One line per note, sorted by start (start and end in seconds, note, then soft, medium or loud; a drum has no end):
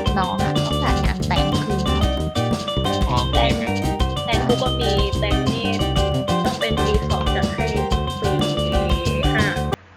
0.06 0.20 D2 medium
0.06 0.21 C5 medium
0.06 kick medium
0.06 closed hi-hat medium
0.06 muted conga medium
0.06 low agogo medium
0.06 shekere medium
0.16 low conga soft
0.22 0.54 C5 medium
0.22 closed hi-hat soft
0.22 low conga medium
0.22 shekere soft
0.33 high conga medium
0.33 low conga soft
0.38 0.46 D2 medium
0.38 0.49 C4 medium
0.38 0.49 D4 medium
0.38 0.49 G4 medium
0.38 0.50 D5 medium
0.38 closed hi-hat soft
0.38 low agogo medium
0.38 shekere medium
0.46 0.66 D3 medium
0.46 low conga soft
0.46 shekere soft
0.56 0.70 D5 medium
0.56 snare medium
0.56 closed hi-hat medium
0.56 muted conga medium
0.56 low conga medium
0.56 shekere soft
0.65 low conga soft
0.65 shekere medium
0.70 1.10 D2 medium
0.70 1.03 D5 medium
0.70 closed hi-hat medium
0.81 low conga soft
0.81 shekere soft
0.86 0.97 C4 medium
0.86 0.98 D4 medium
0.86 0.98 G4 medium
0.86 0.99 D5 medium
0.86 kick medium
0.86 closed hi-hat soft
0.86 low conga medium
0.86 low agogo medium
0.86 shekere soft
0.96 high conga medium
0.96 shekere medium
1.04 muted clean electric guitar stroke medium
1.04 kick medium
1.04 closed hi-hat medium
1.04 muted conga medium
1.14 shekere soft
1.20 1.33 D2 medium
1.20 closed hi-hat soft
1.20 low conga medium
1.20 shekere medium
1.27 high conga medium
1.27 shekere soft
1.36 1.63 D3 medium
1.36 1.47 C4 medium
1.36 1.47 D4 medium
1.36 1.48 G4 medium
1.36 1.52 D5 medium
1.36 1.48 D5 medium
1.36 kick medium
1.36 closed hi-hat soft
1.36 low conga soft
1.36 low agogo medium
1.36 shekere soft
1.47 shekere soft
1.52 1.85 C5 medium
1.52 snare medium
1.52 closed hi-hat medium
1.52 muted conga medium
1.52 low conga medium
1.52 shekere medium
1.61 high conga medium
1.61 low conga soft
1.70 1.83 D2 medium
1.70 closed hi-hat soft
1.70 low agogo medium
1.70 shekere soft
1.78 shekere medium
1.86 2.04 D2 medium
1.86 1.97 C4 medium
1.86 1.97 D4 medium
1.86 1.97 G4 medium
1.86 2.01 D5 medium
1.86 1.98 D5 medium
1.86 closed hi-hat soft
1.86 low conga medium
1.94 high conga medium
1.94 shekere soft
2.01 2.16 C2 medium
2.01 2.13 D#4 medium
2.01 2.14 D5 medium
2.01 2.34 D#5 medium
2.01 muted steel-string acoustic guitar stroke medium
2.01 kick medium
2.01 closed hi-hat medium
2.01 muted conga medium
2.01 low agogo medium
2.01 shekere medium
2.12 shekere soft
2.17 2.26 D#2 medium
2.17 closed hi-hat soft
2.17 low conga medium
2.27 high conga medium
2.35 2.49 A#2 medium
2.35 2.46 D#4 medium
2.35 2.47 G4 medium
2.35 2.67 D5 medium
2.35 2.47 D5 medium
2.35 closed hi-hat soft
2.35 low conga soft
2.35 low agogo medium
2.35 shekere medium
2.44 shekere soft
2.51 snare medium
2.51 closed hi-hat medium
2.51 muted conga medium
2.51 low conga medium
2.59 high conga medium
2.59 shekere medium
2.68 2.84 D5 medium
2.68 closed hi-hat soft
2.76 2.83 C2 medium
2.76 low conga soft
2.84 2.98 G2 medium
2.84 2.96 D#4 medium
2.84 2.96 G4 medium
2.84 3.17 C5 medium
2.84 closed hi-hat soft
2.84 low conga medium
2.84 low agogo medium
2.89 2.97 D5 medium
2.89 high conga medium
2.93 shekere medium
3.01 kick medium
3.01 closed hi-hat medium
3.01 muted conga medium
3.09 3.54 C2 medium
3.09 low conga soft
3.09 shekere soft
3.17 3.33 C5 medium
3.17 closed hi-hat soft
3.17 low conga medium
3.17 shekere medium
3.25 high conga medium
3.25 low conga soft
3.33 3.65 D5 medium
3.33 muted steel-string acoustic guitar stroke medium
3.33 kick medium
3.33 snare soft
3.33 closed hi-hat soft
3.33 low agogo medium
3.33 shekere soft
3.37 3.46 D5 medium
3.50 snare medium
3.50 closed hi-hat medium
3.50 muted conga medium
3.50 low conga medium
3.50 shekere medium
3.60 high conga medium
3.67 3.80 G2 medium
3.67 3.98 A#4 medium
3.67 closed hi-hat soft
3.67 low conga soft
3.67 low agogo medium
3.76 shekere medium
3.82 3.90 C2 medium
3.82 3.93 D#4 medium
3.82 3.94 G4 medium
3.82 muted steel-string acoustic guitar stroke medium
3.82 closed hi-hat medium
3.82 low conga medium
3.82 shekere soft
3.92 high conga medium
4.00 4.13 C2 medium
4.00 4.16 C5 medium
4.00 kick medium
4.00 closed hi-hat medium
4.00 muted conga medium
4.00 low agogo medium
4.00 shekere medium
4.09 shekere soft
4.16 4.48 D5 medium
4.16 closed hi-hat soft
4.16 low conga medium
4.25 high conga medium
4.32 4.39 C2 medium
4.32 4.42 D#4 medium
4.32 4.43 G4 medium
4.32 4.44 D5 medium
4.32 closed hi-hat soft
4.32 low conga soft
4.32 low agogo medium
4.32 shekere loud
4.40 4.60 C3 medium
4.40 shekere soft
4.49 4.65 D#5 medium
4.49 snare medium
4.49 closed hi-hat medium
4.49 muted conga medium
4.49 low conga medium
4.57 high conga medium
4.57 shekere medium
4.66 5.04 C2 medium
4.66 4.97 D#5 medium
4.66 closed hi-hat soft
4.74 low conga soft
4.81 4.92 D#4 medium
4.81 4.93 G4 medium
4.81 closed hi-hat soft
4.81 low conga medium
4.81 low agogo medium
4.86 4.94 D5 medium
4.86 shekere medium
4.97 5.29 C5 medium
4.97 kick medium
4.97 closed hi-hat medium
4.97 muted conga medium
5.06 low conga soft
5.06 shekere soft
5.13 5.28 C2 medium
5.13 closed hi-hat soft
5.13 low conga medium
5.13 shekere loud
5.24 high conga medium
5.24 low conga soft
5.30 5.57 C3 medium
5.30 5.41 D#4 medium
5.30 5.42 D5 medium
5.30 5.46 D#5 medium
5.30 kick medium
5.30 closed hi-hat soft
5.30 low conga soft
5.30 low agogo medium
5.30 shekere soft
5.46 5.78 C5 medium
5.46 snare medium
5.46 closed hi-hat medium
5.46 muted conga medium
5.46 low conga medium
5.46 shekere medium
5.57 high conga medium
5.64 5.77 G2 medium
5.64 closed hi-hat soft
5.64 low conga soft
5.64 low agogo medium
5.73 shekere medium
5.79 5.97 C2 medium
5.79 5.90 D#4 medium
5.79 5.90 G4 medium
5.79 5.94 D5 medium
5.79 5.91 D5 medium
5.79 closed hi-hat soft
5.79 low conga medium
5.96 6.10 D2 medium
5.96 6.06 D4 medium
5.96 6.07 G4 medium
5.96 6.07 C5 medium
5.96 6.27 D5 medium
5.96 kick medium
5.96 closed hi-hat medium
5.96 muted conga medium
5.96 low agogo medium
5.96 shekere medium
6.05 shekere soft
6.12 6.20 C3 medium
6.12 closed hi-hat soft
6.12 low conga medium
6.21 high conga medium
6.28 6.43 F3 medium
6.28 6.38 D4 medium
6.28 6.39 G4 medium
6.28 6.59 C5 medium
6.28 6.40 C5 medium
6.28 closed hi-hat soft
6.28 low conga soft
6.28 low agogo medium
6.28 shekere medium
6.39 shekere soft
6.45 snare medium
6.45 closed hi-hat medium
6.45 muted conga medium
6.45 low conga medium
6.52 high conga medium
6.52 shekere medium
6.61 6.77 D5 medium
6.61 closed hi-hat soft
6.69 6.77 D2 medium
6.69 low conga soft
6.77 6.91 D2 medium
6.77 6.88 D4 medium
6.77 6.88 G4 medium
6.77 7.09 C5 medium
6.77 closed hi-hat soft
6.77 low conga medium
6.77 low agogo medium
6.81 6.89 C5 medium
6.81 high conga medium
6.85 shekere medium
6.94 kick medium
6.94 closed hi-hat medium
6.94 muted conga medium
7.02 7.47 D2 medium
7.02 shekere soft
7.10 7.26 C5 medium
7.10 closed hi-hat soft
7.10 low conga medium
7.10 shekere loud
7.20 high conga medium
7.20 low conga soft
7.26 7.37 D4 medium
7.26 7.37 G4 medium
7.26 7.38 C5 medium
7.26 7.58 D5 medium
7.26 kick medium
7.26 closed hi-hat soft
7.26 low agogo medium
7.26 shekere soft
7.43 snare medium
7.43 closed hi-hat medium
7.43 muted conga medium
7.43 low conga medium
7.43 shekere medium
7.51 high conga medium
7.58 7.72 D2 medium
7.58 7.90 A#4 medium
7.58 closed hi-hat soft
7.58 low conga soft
7.58 low agogo medium
7.67 shekere medium
7.74 7.81 D2 medium
7.74 7.86 G4 medium
7.74 7.86 C5 medium
7.74 closed hi-hat soft
7.74 shekere soft
7.83 high conga medium
7.91 8.05 D2 medium
7.91 8.06 C5 medium
7.91 kick medium
7.91 closed hi-hat medium
7.91 muted conga medium
7.91 low conga soft
7.91 low agogo medium
7.91 shekere medium
8.07 8.39 C5 medium
8.07 closed hi-hat soft
8.07 low conga medium
8.16 high conga medium
8.16 shekere soft
8.24 8.31 D2 medium
8.24 8.34 D4 medium
8.24 8.35 G4 medium
8.24 8.36 C5 medium
8.24 closed hi-hat soft
8.24 low agogo medium
8.24 shekere medium
8.33 8.52 D3 medium
8.39 8.56 D5 medium
8.39 snare medium
8.39 closed hi-hat medium
8.39 muted conga medium
8.39 low conga medium
8.39 shekere soft
8.49 high conga medium
8.49 shekere medium
8.57 8.96 D2 medium
8.57 8.89 D5 medium
8.57 closed hi-hat soft
8.57 shekere soft
8.64 low conga soft
8.64 shekere soft
8.72 8.84 D4 medium
8.72 8.84 G4 medium
8.72 8.85 C5 medium
8.72 kick medium
8.72 closed hi-hat soft
8.72 low conga medium
8.72 low agogo medium
8.72 shekere soft
8.80 high conga medium
8.89 9.21 C5 medium
8.89 kick medium
8.89 closed hi-hat medium
8.89 muted conga medium
8.89 low conga soft
8.89 shekere soft
8.99 low conga soft
9.06 9.20 D2 medium
9.06 closed hi-hat soft
9.06 low conga medium
9.06 shekere loud
9.14 high conga medium
9.23 9.50 D3 medium
9.23 9.33 D4 medium
9.23 9.34 G4 medium
9.23 9.34 C5 medium
9.23 9.38 D5 medium
9.23 kick medium
9.23 closed hi-hat soft
9.23 low agogo medium
9.38 9.70 C5 medium
9.38 snare medium
9.38 closed hi-hat medium
9.38 muted conga medium
9.38 low conga medium
9.38 shekere medium
9.47 high conga medium
9.56 9.69 D2 medium
9.56 closed hi-hat soft
9.56 low conga soft
9.56 low agogo medium